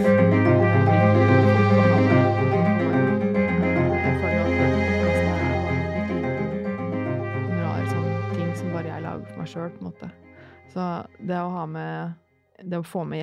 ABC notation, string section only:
X:1
M:3/4
L:1/16
Q:1/4=109
K:Ab
V:1 name="String section"
[Gc]12- | [Gc]8- [Gc]3 z | [Ae]12- | [Ae]8- [Ae]3 z |
[Gc]12- | [Gc]8- [Gc]3 z | [Ae]12- | [Ae]8- [Ae]3 z |]